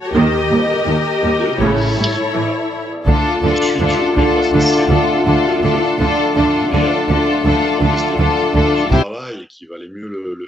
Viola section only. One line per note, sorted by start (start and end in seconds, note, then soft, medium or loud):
0.15 0.48 D#3 soft
0.15 1.58 G4 soft
0.51 0.59 G3 soft
0.87 0.95 D#3 soft
1.24 1.32 G3 soft
1.60 1.94 C#3 soft
1.60 2.87 E4 soft
1.98 2.06 G3 soft
2.34 2.42 E3 soft
3.07 3.42 D4 soft
3.43 3.78 D4 soft
3.80 4.16 D4 soft
4.17 4.52 D4 soft
4.53 4.88 D4 soft
4.89 5.25 D4 soft
5.26 5.62 D4 soft
5.63 5.98 D4 soft
5.99 6.34 D4 soft
6.36 6.71 D4 soft
6.72 7.08 D4 soft
7.09 7.44 D4 soft
7.45 7.81 D4 soft
7.82 8.18 D4 soft
8.19 8.53 D4 soft
8.55 8.91 D4 soft
8.91 9.04 E4 soft